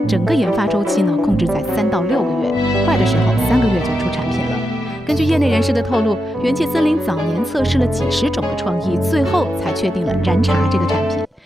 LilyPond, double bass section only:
\new Staff \with { instrumentName = "Double bass section" } { \clef bass \time 3/4 \key e \minor \tempo 4 = 144 a,,4 r2 | a,,4 r2 | g,,4 a,,4 b,,4 | e,,2~ e,,8 r8 |
\key fis \minor fis,,4 r2 | fis,,4 r2 | eis,,4 r2 | fis,,4 r2 |
\key d \mixolydian fis,,4 r2 | }